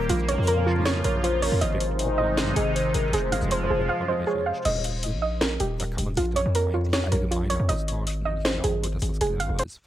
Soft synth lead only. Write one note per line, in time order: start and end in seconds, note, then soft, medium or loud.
0.09 1.00 A#4 loud
1.05 1.23 C#5 medium
1.24 1.42 C5 medium
1.42 1.60 A#4 medium
1.61 2.52 C5 loud
2.56 2.74 D#5 medium
2.75 2.93 C5 medium
2.94 3.12 A#4 medium
3.13 4.04 C5 loud
4.08 4.26 D#5 medium
4.27 4.45 C#5 medium
4.46 4.64 C5 medium